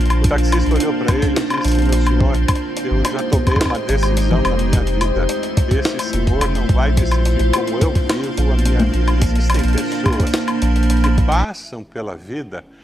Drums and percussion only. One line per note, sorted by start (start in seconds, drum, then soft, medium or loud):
0.01 closed hi-hat soft
0.05 closed hi-hat soft
0.10 closed hi-hat soft
0.10 high woodblock medium
0.24 kick loud
0.24 closed hi-hat medium
0.38 closed hi-hat soft
0.52 closed hi-hat medium
0.52 high woodblock medium
0.66 closed hi-hat soft
0.71 closed hi-hat soft
0.76 closed hi-hat soft
0.80 closed hi-hat medium
1.08 kick loud
1.08 closed hi-hat medium
1.08 high woodblock soft
1.22 kick medium
1.22 closed hi-hat soft
1.36 snare loud
1.36 closed hi-hat medium
1.50 closed hi-hat soft
1.50 high woodblock medium
1.54 high woodblock medium
1.57 high woodblock soft
1.61 closed hi-hat medium
1.61 high woodblock soft
1.68 closed hi-hat medium
1.72 closed hi-hat soft
1.75 closed hi-hat soft
1.79 closed hi-hat soft
1.82 closed hi-hat soft
1.85 closed hi-hat soft
1.89 closed hi-hat soft
1.93 closed hi-hat loud
2.07 closed hi-hat soft
2.07 high woodblock medium
2.21 kick loud
2.34 closed hi-hat soft
2.48 kick loud
2.48 closed hi-hat medium
2.48 high woodblock medium
2.55 closed hi-hat soft
2.77 closed hi-hat medium
3.05 closed hi-hat loud
3.05 high woodblock medium
3.19 closed hi-hat soft
3.33 kick loud
3.33 closed hi-hat medium
3.47 kick medium
3.47 closed hi-hat soft
3.47 high woodblock soft
3.51 high woodblock soft
3.56 kick medium
3.56 high woodblock soft
3.61 snare loud
3.61 closed hi-hat medium
3.61 high woodblock medium
3.65 kick medium
3.65 high woodblock medium
3.70 high woodblock medium
3.75 closed hi-hat soft
3.89 closed hi-hat medium
4.03 closed hi-hat soft
4.03 high woodblock medium
4.17 closed hi-hat medium
4.31 low conga medium
4.45 closed hi-hat soft
4.45 high woodblock medium
4.59 closed hi-hat soft
4.73 kick loud
4.73 closed hi-hat medium
4.87 closed hi-hat soft
5.01 closed hi-hat medium
5.01 high woodblock soft
5.29 closed hi-hat medium
5.43 closed hi-hat soft
5.57 kick loud
5.57 closed hi-hat medium
5.71 kick medium
5.71 closed hi-hat soft
5.85 snare loud
5.99 closed hi-hat medium
5.99 high woodblock soft
6.13 closed hi-hat medium
6.27 kick medium
6.27 closed hi-hat soft
6.41 closed hi-hat medium
6.41 high woodblock medium
6.55 closed hi-hat soft
6.69 kick loud
6.69 closed hi-hat soft
6.97 kick loud
6.97 closed hi-hat medium
7.11 closed hi-hat soft
7.11 high woodblock soft
7.25 closed hi-hat medium
7.39 closed hi-hat soft
7.53 closed hi-hat medium
7.53 high woodblock medium
7.67 closed hi-hat soft
7.81 kick loud
7.81 closed hi-hat medium
7.95 kick medium
7.95 closed hi-hat soft
8.09 snare loud
8.09 closed hi-hat medium
8.09 high woodblock medium
8.24 closed hi-hat soft
8.37 closed hi-hat medium
8.59 closed hi-hat soft
8.65 closed hi-hat medium
8.80 closed hi-hat soft
8.80 low conga medium
8.82 low conga medium
8.84 low conga medium
8.86 low conga soft
8.89 low conga soft
8.91 closed hi-hat soft
8.91 low conga soft
9.08 closed hi-hat soft
9.08 high woodblock medium
9.22 kick loud
9.22 closed hi-hat medium
9.36 closed hi-hat soft
9.50 closed hi-hat medium
9.50 high woodblock medium
9.54 closed hi-hat soft
9.59 closed hi-hat soft
9.64 closed hi-hat soft
9.68 closed hi-hat soft
9.73 closed hi-hat soft
9.78 closed hi-hat medium
9.92 closed hi-hat soft
10.06 kick loud
10.06 closed hi-hat soft
10.06 high woodblock soft
10.08 high woodblock soft
10.10 closed hi-hat soft
10.10 high woodblock soft
10.13 high woodblock soft
10.15 high woodblock soft
10.18 kick medium
10.18 closed hi-hat soft
10.18 high woodblock soft
10.27 closed hi-hat medium
10.34 snare loud
10.34 closed hi-hat medium
10.48 closed hi-hat soft
10.48 high woodblock medium
10.62 closed hi-hat medium
10.76 closed hi-hat soft
10.83 closed hi-hat soft
10.90 closed hi-hat medium
10.97 closed hi-hat soft
11.04 closed hi-hat soft
11.04 high woodblock soft
11.18 kick loud
11.18 closed hi-hat soft
11.32 closed hi-hat soft